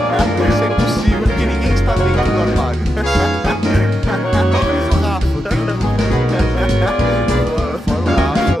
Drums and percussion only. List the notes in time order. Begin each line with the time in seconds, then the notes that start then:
0.19 kick, snare, hi-hat pedal, ride
0.37 ride
0.49 snare
0.78 snare, hi-hat pedal
0.96 snare
1.08 kick, crash
1.26 kick, crash
1.37 hi-hat pedal
1.55 ride
1.66 kick, ride
1.96 kick, hi-hat pedal, ride
2.14 ride
2.25 kick, ride
2.36 snare
2.45 snare
2.56 kick, hi-hat pedal, ride
2.73 ride
2.85 kick, ride
3.15 kick, hi-hat pedal, ride
3.34 ride
3.44 kick, snare, ride
3.63 snare, ride
3.74 hi-hat pedal
3.92 ride
4.03 kick, ride
4.33 kick, hi-hat pedal, ride
4.62 kick, ride
4.91 kick, hi-hat pedal, ride
5.21 kick, ride
5.51 kick, hi-hat pedal, ride
5.69 ride
5.81 kick, ride
5.99 snare, ride
6.11 hi-hat pedal
6.29 snare, ride
6.39 kick, ride
6.69 kick, hi-hat pedal, ride
6.87 ride
6.99 kick, ride
7.28 kick, hi-hat pedal, ride
7.46 ride
7.58 kick, ride
7.88 kick, hi-hat pedal, ride
8.06 ride
8.17 kick, ride
8.35 snare, ride
8.46 hi-hat pedal